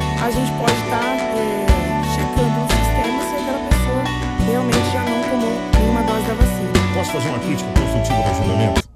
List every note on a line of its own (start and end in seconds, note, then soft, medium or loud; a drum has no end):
0.00 0.20 D2 loud
0.00 1.65 D2 medium
0.00 1.65 D3 medium
0.00 1.65 F#3 medium
0.00 0.18 A3 soft
0.00 0.17 B3 medium
0.00 1.65 B3 medium
0.00 1.65 D4 medium
0.00 0.15 F#4 medium
0.00 3.68 F#4 medium
0.00 0.67 F#4 medium
0.00 1.65 A4 medium
0.00 7.72 B4 medium
0.00 1.66 D5 medium
0.00 1.68 D5 medium
0.00 3.68 A5 medium
0.00 ride medium
0.16 0.33 A3 medium
0.16 0.35 B3 soft
0.16 0.34 F#4 medium
0.16 clap medium
0.34 0.67 D3 medium
0.34 0.61 D3 medium
0.34 0.67 A3 medium
0.34 0.68 B3 medium
0.34 0.69 F#4 medium
0.34 ride medium
0.67 0.94 A1 medium
0.67 0.85 D3 medium
0.67 0.85 A3 loud
0.67 0.86 B3 medium
0.67 1.01 D4 medium
0.67 0.84 F#4 medium
0.67 snare loud
0.67 clap loud
0.67 ride medium
0.86 1.20 A3 medium
0.86 1.20 B3 medium
0.86 1.18 F#4 medium
1.01 1.68 E4 medium
1.01 ride medium
1.19 1.35 A3 soft
1.19 1.36 B3 medium
1.19 1.36 F#4 medium
1.19 clap medium
1.36 1.68 D3 medium
1.36 1.69 A3 medium
1.36 1.70 B3 medium
1.36 1.70 F#4 medium
1.36 ride medium
1.68 3.67 D2 medium
1.68 2.22 D2 loud
1.68 3.67 D3 medium
1.68 1.86 D3 medium
1.68 3.67 F#3 medium
1.68 1.87 A3 loud
1.68 3.67 B3 medium
1.68 1.86 B3 medium
1.68 3.67 D4 medium
1.68 2.02 D4 loud
1.68 1.85 F#4 medium
1.68 3.68 A4 medium
1.68 3.68 D5 medium
1.68 3.69 E5 medium
1.68 kick loud
1.68 clap medium
1.68 ride medium
1.86 2.21 A3 soft
1.86 2.20 B3 medium
1.86 2.19 F#4 medium
2.03 2.69 F#4 medium
2.03 ride medium
2.20 2.36 A3 medium
2.20 2.37 B3 medium
2.20 2.37 F#4 medium
2.20 clap medium
2.36 2.69 D3 medium
2.36 2.63 D3 medium
2.36 2.70 A3 medium
2.36 2.70 B3 medium
2.36 2.71 F#4 medium
2.36 ride medium
2.70 2.97 A1 medium
2.70 2.87 D3 medium
2.70 2.88 A3 loud
2.70 2.87 B3 medium
2.70 3.03 D4 loud
2.70 2.86 F#4 loud
2.70 snare loud
2.70 clap loud
2.70 ride medium
2.87 3.22 A3 soft
2.87 3.21 B3 medium
2.87 3.20 F#4 medium
3.04 3.70 E4 medium
3.04 ride medium
3.21 3.37 A3 soft
3.21 3.38 B3 medium
3.21 3.38 F#4 medium
3.21 clap medium
3.37 3.71 D3 medium
3.37 3.72 A3 medium
3.37 3.71 B3 medium
3.37 3.72 F#4 medium
3.37 ride medium
3.70 5.69 B1 medium
3.70 4.25 B1 loud
3.70 3.88 B2 medium
3.70 5.69 B2 medium
3.70 5.69 F#3 medium
3.70 3.88 F#3 medium
3.70 5.69 B3 medium
3.70 3.88 B3 medium
3.70 4.04 D4 loud
3.70 5.69 D4 medium
3.70 3.87 D4 loud
3.70 7.71 F#4 medium
3.70 3.86 F#4 loud
3.70 5.69 B4 medium
3.70 7.71 D5 medium
3.70 5.70 D5 medium
3.70 7.71 B5 medium
3.70 kick loud
3.70 clap loud
3.70 ride medium
3.87 4.22 B3 medium
3.87 4.21 D4 medium
3.87 4.19 F#4 medium
4.05 4.71 F#4 medium
4.05 ride medium
4.21 4.38 B3 soft
4.21 4.39 D4 medium
4.21 4.38 F#4 medium
4.21 clap medium
4.38 4.66 B2 medium
4.38 4.72 F#3 medium
4.38 4.72 B3 medium
4.38 4.72 D4 medium
4.38 4.73 F#4 medium
4.38 ride medium
4.72 4.99 F#2 medium
4.72 4.89 B2 loud
4.72 4.90 F#3 medium
4.72 4.90 B3 medium
4.72 5.06 D4 medium
4.72 4.89 D4 medium
4.72 4.88 F#4 loud
4.72 snare loud
4.72 clap loud
4.72 ride medium
4.89 5.24 B3 soft
4.89 5.23 D4 medium
4.89 5.21 F#4 medium
5.07 5.72 E4 medium
5.07 ride medium
5.22 5.39 B3 soft
5.22 5.40 D4 medium
5.22 5.40 F#4 medium
5.22 clap medium
5.39 5.73 F#3 medium
5.39 5.73 B3 medium
5.39 5.73 D4 medium
5.39 5.74 F#4 medium
5.39 ride medium
5.73 6.27 B1 medium
5.73 7.72 B1 medium
5.73 5.90 B2 medium
5.73 7.71 B2 medium
5.73 7.71 F#3 medium
5.73 5.91 F#3 medium
5.73 7.71 B3 medium
5.73 5.91 B3 medium
5.73 7.71 D4 medium
5.73 6.07 D4 medium
5.73 5.89 D4 loud
5.73 5.88 F#4 loud
5.73 7.72 B4 medium
5.73 7.72 D5 medium
5.73 kick loud
5.73 clap loud
5.73 ride medium
5.89 6.24 B3 medium
5.89 6.23 D4 medium
5.89 6.22 F#4 medium
6.07 6.73 F#4 medium
6.07 ride medium
6.23 6.40 B3 soft
6.23 6.41 D4 medium
6.23 6.40 F#4 medium
6.23 clap medium
6.41 6.67 B2 medium
6.41 6.73 F#3 medium
6.41 6.74 B3 medium
6.41 6.74 D4 medium
6.41 6.75 F#4 medium
6.41 kick medium
6.41 clap soft
6.41 ride medium
6.74 7.01 F#2 medium
6.74 6.91 B2 medium
6.74 6.91 F#3 medium
6.74 6.92 B3 medium
6.74 7.08 D4 loud
6.74 6.91 D4 medium
6.74 6.89 F#4 loud
6.74 snare loud
6.74 clap loud
6.74 ride medium
6.91 7.26 B3 medium
6.91 7.25 D4 medium
6.91 7.24 F#4 medium
7.09 7.74 E4 medium
7.09 clap soft
7.09 ride medium
7.25 7.41 B3 soft
7.25 7.42 D4 soft
7.25 7.42 F#4 medium
7.25 clap medium
7.41 7.75 F#3 medium
7.41 7.76 B3 medium
7.41 7.76 D4 medium
7.41 7.76 F#4 medium
7.41 ride medium
7.75 8.80 A1 medium
7.75 8.29 A1 loud
7.75 8.80 A2 medium
7.75 7.92 A2 medium
7.75 7.93 E3 medium
7.75 8.80 G3 medium
7.75 7.93 G3 loud
7.75 8.80 C#4 medium
7.75 7.93 C#4 medium
7.75 8.80 E4 medium
7.75 8.09 E4 medium
7.75 7.92 E4 medium
7.75 8.80 A4 medium
7.75 8.80 C#5 medium
7.75 8.80 E5 medium
7.75 8.80 A5 medium
7.75 kick loud
7.75 clap loud
7.75 ride medium
7.93 8.26 G3 soft
7.93 8.25 C#4 soft
7.93 8.24 E4 medium
8.10 8.75 G4 medium
8.10 ride medium
8.25 8.41 G3 soft
8.25 8.42 C#4 medium
8.25 8.42 E4 medium
8.25 clap medium
8.42 8.69 A2 medium
8.42 8.76 E3 medium
8.42 8.76 G3 medium
8.42 8.77 C#4 medium
8.42 8.77 E4 medium
8.42 ride medium
8.76 8.80 E2 medium
8.76 8.80 A2 medium
8.76 8.80 E3 medium
8.76 8.80 G3 medium
8.76 8.80 E4 loud
8.76 snare loud
8.76 clap loud
8.76 ride medium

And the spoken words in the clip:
a gente pode estar tá, é, checando no sistema se aquela pessoa realmente já não tomou nenhuma dose da vacina. Posso fazer uma crítica construtiva do agendamento?